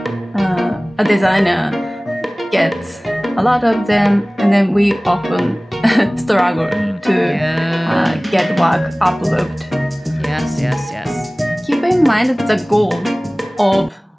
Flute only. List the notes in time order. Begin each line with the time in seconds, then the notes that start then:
1.24 D#5
1.73 F5
2.06 D#5
2.58 C#5
3.05 D#5
3.91 F#5
4.39 F5
6.58 D#5
7.05 F5
7.39 D#5
7.91 C#5
8.39 D#5
8.72 C#5
9.24 D#5
9.72 D#5
10.73 G#5
11.06 F#5
11.39 D#5
11.91 F5
12.39 F5
13.57 F#5